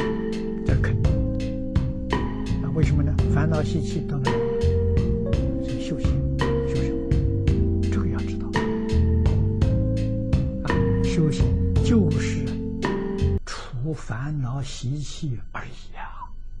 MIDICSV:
0, 0, Header, 1, 4, 480
1, 0, Start_track
1, 0, Tempo, 714286
1, 703, Time_signature, 6, 3, 24, 8
1, 8989, End_track
2, 0, Start_track
2, 0, Title_t, "Tine electric piano"
2, 0, Program_c, 0, 4
2, 0, Control_c, 0, 64, 127
2, 0, Note_on_c, 0, 53, 41
2, 0, Note_on_c, 0, 55, 50
2, 0, Note_on_c, 0, 57, 55
2, 0, Note_on_c, 0, 60, 35
2, 0, Note_on_c, 0, 64, 40
2, 0, Note_on_c, 0, 67, 65
2, 0, Note_on_c, 0, 69, 78
2, 677, Note_off_c, 0, 69, 0
2, 682, Note_off_c, 0, 57, 0
2, 706, Note_on_c, 0, 72, 75
2, 707, Note_off_c, 0, 55, 0
2, 707, Note_on_c, 0, 55, 37
2, 710, Note_off_c, 0, 60, 0
2, 710, Note_on_c, 0, 60, 61
2, 711, Control_c, 0, 64, 0
2, 713, Note_off_c, 0, 64, 0
2, 715, Note_on_c, 0, 63, 46
2, 716, Note_off_c, 0, 53, 0
2, 716, Note_off_c, 0, 67, 0
2, 830, Control_c, 0, 64, 127
2, 1398, Note_off_c, 0, 55, 0
2, 1402, Note_off_c, 0, 63, 0
2, 1403, Note_off_c, 0, 60, 0
2, 1430, Note_on_c, 0, 68, 69
2, 1431, Note_on_c, 0, 58, 44
2, 1433, Control_c, 0, 64, 0
2, 1436, Note_on_c, 0, 60, 42
2, 1439, Note_on_c, 0, 66, 48
2, 1441, Note_on_c, 0, 56, 60
2, 1446, Note_off_c, 0, 72, 0
2, 1536, Control_c, 0, 64, 127
2, 1746, Note_off_c, 0, 58, 0
2, 1749, Note_off_c, 0, 60, 0
2, 1750, Note_off_c, 0, 66, 0
2, 2125, Note_off_c, 0, 56, 0
2, 2148, Note_on_c, 0, 57, 43
2, 2148, Note_on_c, 0, 67, 68
2, 2151, Note_on_c, 0, 58, 39
2, 2152, Control_c, 0, 64, 0
2, 2157, Note_on_c, 0, 65, 45
2, 2158, Note_on_c, 0, 55, 52
2, 2168, Note_off_c, 0, 68, 0
2, 2285, Control_c, 0, 64, 127
2, 2465, Note_off_c, 0, 57, 0
2, 2466, Note_off_c, 0, 58, 0
2, 2469, Note_off_c, 0, 65, 0
2, 2843, Note_off_c, 0, 55, 0
2, 2864, Note_on_c, 0, 70, 80
2, 2872, Note_on_c, 0, 58, 65
2, 2887, Note_off_c, 0, 67, 0
2, 3341, Note_off_c, 0, 58, 0
2, 3347, Note_on_c, 0, 57, 43
2, 3349, Note_on_c, 0, 58, 40
2, 3352, Note_on_c, 0, 65, 46
2, 3536, Note_on_c, 0, 73, 75
2, 3556, Note_off_c, 0, 70, 0
2, 3561, Note_off_c, 0, 57, 0
2, 3562, Note_off_c, 0, 58, 0
2, 3564, Note_off_c, 0, 65, 0
2, 3583, Note_off_c, 0, 73, 0
2, 3588, Note_on_c, 0, 58, 39
2, 3590, Control_c, 0, 64, 0
2, 3590, Note_on_c, 0, 72, 68
2, 3591, Note_on_c, 0, 61, 36
2, 3596, Note_on_c, 0, 64, 45
2, 3598, Note_on_c, 0, 60, 60
2, 3694, Control_c, 0, 64, 127
2, 3905, Note_off_c, 0, 58, 0
2, 3906, Note_off_c, 0, 61, 0
2, 3909, Note_off_c, 0, 64, 0
2, 4283, Note_off_c, 0, 60, 0
2, 4308, Note_on_c, 0, 70, 76
2, 4317, Note_on_c, 0, 58, 62
2, 4328, Note_off_c, 0, 72, 0
2, 4545, Note_off_c, 0, 58, 0
2, 4553, Note_on_c, 0, 58, 42
2, 4556, Note_on_c, 0, 61, 41
2, 4559, Note_on_c, 0, 64, 42
2, 4764, Note_off_c, 0, 58, 0
2, 4766, Note_off_c, 0, 61, 0
2, 4768, Note_off_c, 0, 64, 0
2, 5025, Note_on_c, 0, 67, 60
2, 5026, Note_on_c, 0, 55, 52
2, 5028, Note_on_c, 0, 57, 35
2, 5030, Control_c, 0, 64, 0
2, 5033, Note_on_c, 0, 59, 35
2, 5033, Note_on_c, 0, 64, 44
2, 5047, Note_off_c, 0, 70, 0
2, 5147, Control_c, 0, 64, 127
2, 5718, Note_off_c, 0, 57, 0
2, 5721, Note_off_c, 0, 59, 0
2, 5721, Note_off_c, 0, 64, 0
2, 5722, Note_off_c, 0, 55, 0
2, 5743, Note_on_c, 0, 69, 74
2, 5753, Note_on_c, 0, 57, 59
2, 5765, Note_off_c, 0, 67, 0
2, 6441, Note_off_c, 0, 57, 0
2, 6467, Note_on_c, 0, 55, 43
2, 6468, Note_on_c, 0, 72, 75
2, 6470, Control_c, 0, 64, 0
2, 6472, Note_on_c, 0, 60, 58
2, 6477, Note_on_c, 0, 63, 45
2, 6484, Note_off_c, 0, 69, 0
2, 6570, Control_c, 0, 64, 127
2, 6784, Note_off_c, 0, 55, 0
2, 6789, Note_off_c, 0, 63, 0
2, 7162, Note_off_c, 0, 60, 0
2, 7186, Note_on_c, 0, 70, 70
2, 7187, Note_on_c, 0, 54, 45
2, 7190, Note_on_c, 0, 58, 55
2, 7192, Control_c, 0, 64, 0
2, 7194, Note_on_c, 0, 60, 53
2, 7207, Note_off_c, 0, 72, 0
2, 7319, Control_c, 0, 64, 127
2, 7504, Note_off_c, 0, 54, 0
2, 7508, Note_off_c, 0, 60, 0
2, 7877, Note_off_c, 0, 70, 0
2, 7883, Note_off_c, 0, 58, 0
2, 7903, Note_on_c, 0, 53, 40
2, 7904, Note_on_c, 0, 69, 71
2, 7909, Note_on_c, 0, 57, 52
2, 7911, Note_on_c, 0, 58, 37
2, 7912, Control_c, 0, 64, 0
2, 7912, Note_on_c, 0, 60, 46
2, 8034, Control_c, 0, 64, 127
2, 8222, Note_off_c, 0, 53, 0
2, 8226, Note_off_c, 0, 58, 0
2, 8227, Note_off_c, 0, 60, 0
2, 8600, Note_off_c, 0, 57, 0
2, 8623, Note_on_c, 0, 67, 74
2, 8635, Note_on_c, 0, 55, 54
2, 8645, Note_off_c, 0, 69, 0
2, 8989, Note_off_c, 0, 55, 0
2, 8989, Note_off_c, 0, 67, 0
2, 8989, End_track
3, 0, Start_track
3, 0, Title_t, "Fingered electric bass"
3, 0, Program_c, 1, 33
3, 0, Note_on_c, 1, 38, 72
3, 237, Note_off_c, 1, 38, 0
3, 237, Note_on_c, 1, 36, 80
3, 446, Note_off_c, 1, 36, 0
3, 467, Note_on_c, 1, 31, 74
3, 709, Note_off_c, 1, 31, 0
3, 709, Note_on_c, 1, 33, 65
3, 1159, Note_off_c, 1, 33, 0
3, 1190, Note_on_c, 1, 36, 68
3, 1431, Note_off_c, 1, 36, 0
3, 1431, Note_on_c, 1, 32, 83
3, 1643, Note_off_c, 1, 32, 0
3, 1678, Note_on_c, 1, 34, 78
3, 1887, Note_off_c, 1, 34, 0
3, 1908, Note_on_c, 1, 29, 65
3, 2122, Note_off_c, 1, 29, 0
3, 2150, Note_on_c, 1, 31, 79
3, 3079, Note_off_c, 1, 31, 0
3, 3112, Note_on_c, 1, 29, 72
3, 3324, Note_off_c, 1, 29, 0
3, 3347, Note_on_c, 1, 34, 74
3, 3561, Note_off_c, 1, 34, 0
3, 3589, Note_on_c, 1, 36, 78
3, 4039, Note_off_c, 1, 36, 0
3, 4069, Note_on_c, 1, 37, 62
3, 4519, Note_off_c, 1, 37, 0
3, 4552, Note_on_c, 1, 36, 72
3, 4764, Note_off_c, 1, 36, 0
3, 4785, Note_on_c, 1, 31, 74
3, 5000, Note_off_c, 1, 31, 0
3, 5033, Note_on_c, 1, 29, 82
3, 5961, Note_off_c, 1, 29, 0
3, 5997, Note_on_c, 1, 28, 74
3, 6207, Note_off_c, 1, 28, 0
3, 6228, Note_on_c, 1, 31, 72
3, 6442, Note_off_c, 1, 31, 0
3, 6472, Note_on_c, 1, 33, 68
3, 6921, Note_off_c, 1, 33, 0
3, 6950, Note_on_c, 1, 36, 61
3, 7198, Note_on_c, 1, 32, 91
3, 7208, Note_off_c, 1, 36, 0
3, 7435, Note_off_c, 1, 32, 0
3, 7435, Note_on_c, 1, 34, 77
3, 7645, Note_off_c, 1, 34, 0
3, 7669, Note_on_c, 1, 29, 74
3, 7882, Note_off_c, 1, 29, 0
3, 7910, Note_on_c, 1, 31, 79
3, 8840, Note_off_c, 1, 31, 0
3, 8878, Note_on_c, 1, 29, 78
3, 8989, Note_off_c, 1, 29, 0
3, 8989, End_track
4, 0, Start_track
4, 0, Title_t, "Drums"
4, 218, Note_on_c, 9, 42, 47
4, 285, Note_off_c, 9, 42, 0
4, 461, Note_on_c, 9, 36, 73
4, 462, Note_on_c, 9, 42, 46
4, 529, Note_off_c, 9, 36, 0
4, 529, Note_off_c, 9, 42, 0
4, 701, Note_on_c, 9, 42, 52
4, 703, Note_on_c, 9, 36, 87
4, 769, Note_off_c, 9, 42, 0
4, 770, Note_off_c, 9, 36, 0
4, 940, Note_on_c, 9, 42, 47
4, 1007, Note_off_c, 9, 42, 0
4, 1179, Note_on_c, 9, 42, 35
4, 1182, Note_on_c, 9, 36, 73
4, 1247, Note_off_c, 9, 42, 0
4, 1250, Note_off_c, 9, 36, 0
4, 1413, Note_on_c, 9, 42, 59
4, 1429, Note_on_c, 9, 37, 86
4, 1481, Note_off_c, 9, 42, 0
4, 1496, Note_off_c, 9, 37, 0
4, 1654, Note_on_c, 9, 42, 49
4, 1721, Note_off_c, 9, 42, 0
4, 1901, Note_on_c, 9, 36, 78
4, 1902, Note_on_c, 9, 42, 46
4, 1968, Note_off_c, 9, 36, 0
4, 1969, Note_off_c, 9, 42, 0
4, 2140, Note_on_c, 9, 42, 57
4, 2143, Note_on_c, 9, 36, 97
4, 2207, Note_off_c, 9, 42, 0
4, 2210, Note_off_c, 9, 36, 0
4, 2378, Note_on_c, 9, 42, 46
4, 2445, Note_off_c, 9, 42, 0
4, 2622, Note_on_c, 9, 42, 36
4, 2689, Note_off_c, 9, 42, 0
4, 2855, Note_on_c, 9, 42, 63
4, 2870, Note_on_c, 9, 37, 87
4, 2922, Note_off_c, 9, 42, 0
4, 2937, Note_off_c, 9, 37, 0
4, 3098, Note_on_c, 9, 42, 49
4, 3165, Note_off_c, 9, 42, 0
4, 3341, Note_on_c, 9, 36, 74
4, 3343, Note_on_c, 9, 42, 42
4, 3408, Note_off_c, 9, 36, 0
4, 3410, Note_off_c, 9, 42, 0
4, 3583, Note_on_c, 9, 36, 92
4, 3584, Note_on_c, 9, 42, 58
4, 3650, Note_off_c, 9, 36, 0
4, 3651, Note_off_c, 9, 42, 0
4, 3819, Note_on_c, 9, 42, 47
4, 3887, Note_off_c, 9, 42, 0
4, 4061, Note_on_c, 9, 42, 42
4, 4062, Note_on_c, 9, 36, 75
4, 4128, Note_off_c, 9, 42, 0
4, 4130, Note_off_c, 9, 36, 0
4, 4294, Note_on_c, 9, 42, 57
4, 4310, Note_on_c, 9, 37, 79
4, 4361, Note_off_c, 9, 42, 0
4, 4377, Note_off_c, 9, 37, 0
4, 4536, Note_on_c, 9, 42, 46
4, 4603, Note_off_c, 9, 42, 0
4, 4781, Note_on_c, 9, 36, 76
4, 4782, Note_on_c, 9, 42, 42
4, 4848, Note_off_c, 9, 36, 0
4, 4849, Note_off_c, 9, 42, 0
4, 5022, Note_on_c, 9, 42, 53
4, 5024, Note_on_c, 9, 36, 83
4, 5090, Note_off_c, 9, 42, 0
4, 5091, Note_off_c, 9, 36, 0
4, 5261, Note_on_c, 9, 42, 48
4, 5329, Note_off_c, 9, 42, 0
4, 5501, Note_on_c, 9, 42, 39
4, 5568, Note_off_c, 9, 42, 0
4, 5735, Note_on_c, 9, 42, 57
4, 5751, Note_on_c, 9, 37, 84
4, 5802, Note_off_c, 9, 42, 0
4, 5818, Note_off_c, 9, 37, 0
4, 5975, Note_on_c, 9, 42, 47
4, 6042, Note_off_c, 9, 42, 0
4, 6220, Note_on_c, 9, 42, 44
4, 6221, Note_on_c, 9, 36, 81
4, 6288, Note_off_c, 9, 36, 0
4, 6288, Note_off_c, 9, 42, 0
4, 6461, Note_on_c, 9, 42, 55
4, 6464, Note_on_c, 9, 36, 98
4, 6529, Note_off_c, 9, 42, 0
4, 6531, Note_off_c, 9, 36, 0
4, 6698, Note_on_c, 9, 42, 44
4, 6766, Note_off_c, 9, 42, 0
4, 6940, Note_on_c, 9, 42, 42
4, 6943, Note_on_c, 9, 36, 83
4, 7007, Note_off_c, 9, 42, 0
4, 7010, Note_off_c, 9, 36, 0
4, 7174, Note_on_c, 9, 42, 59
4, 7190, Note_on_c, 9, 37, 90
4, 7241, Note_off_c, 9, 42, 0
4, 7257, Note_off_c, 9, 37, 0
4, 7418, Note_on_c, 9, 42, 48
4, 7485, Note_off_c, 9, 42, 0
4, 7661, Note_on_c, 9, 36, 81
4, 7662, Note_on_c, 9, 42, 44
4, 7729, Note_off_c, 9, 36, 0
4, 7730, Note_off_c, 9, 42, 0
4, 7901, Note_on_c, 9, 42, 63
4, 7904, Note_on_c, 9, 36, 96
4, 7968, Note_off_c, 9, 42, 0
4, 7972, Note_off_c, 9, 36, 0
4, 8139, Note_on_c, 9, 42, 47
4, 8206, Note_off_c, 9, 42, 0
4, 8377, Note_on_c, 9, 42, 39
4, 8444, Note_off_c, 9, 42, 0
4, 8618, Note_on_c, 9, 42, 60
4, 8634, Note_on_c, 9, 37, 83
4, 8685, Note_off_c, 9, 42, 0
4, 8701, Note_off_c, 9, 37, 0
4, 8859, Note_on_c, 9, 42, 47
4, 8927, Note_off_c, 9, 42, 0
4, 8989, End_track
0, 0, End_of_file